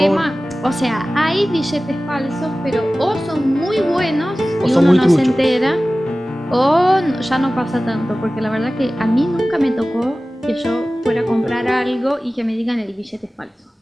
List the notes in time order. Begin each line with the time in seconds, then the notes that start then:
Already playing: A#2 D3 F3
0.23 D4
0.44 A#3
0.65 F3
0.85 D3
1.06 A#2
1.27 D3
1.48 F3
1.90 D4
2.10 A#3
2.31 F3
2.52 D3
2.72 A2 A4
2.94 C3 C4
3.14 E3 E4
3.35 C4
3.56 C4
3.76 A3 D4
3.98 E3 E4
4.19 C3
4.39 A2 A4
4.60 C3 G4
4.81 E3 F4
5.01 G4
5.23 C4
5.44 A3 A4
5.64 E3
5.85 C3
6.06 A#2
6.27 D3
6.47 F3
6.89 D4
7.10 A#3
7.31 F3
7.52 D3
7.72 A#2
7.93 D3
8.15 F3
8.56 D4
8.77 A#3
8.97 F3
9.19 D3
9.39 A4
9.61 C4
9.82 E4
10.02 C4
10.43 D4
10.64 E4
11.05 A4
11.27 G4
11.48 F4
11.68 G4